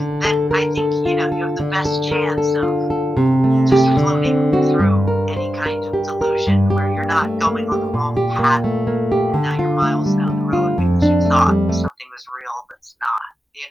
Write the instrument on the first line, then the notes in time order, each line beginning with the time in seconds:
nylon-string guitar
Already playing: D3
0.25 A4
0.51 A#4
0.77 A4
1.06 F4
1.32 A4
1.59 D3
1.85 A4
2.11 A#4
2.38 A4
2.63 F4
2.90 A4
3.17 C3
3.44 A3
3.71 A3 G4
3.97 D3
4.25 C4
4.53 C4 F#4
4.79 G2
5.08 A#4
5.37 C5
5.66 A#4
5.93 G4
6.21 A#4
6.47 G2
6.70 G4
6.97 A#3
7.22 A3
7.47 A#3
7.72 G4
7.94 A#2
8.17 G4
8.39 A#3
8.64 A3
8.87 A#3
9.12 G4
9.34 D3
9.59 F4
9.82 A3
10.06 G3
10.30 A3
10.53 F4
10.78 F2
11.02 D4
11.25 A3
11.47 G3
11.69 A3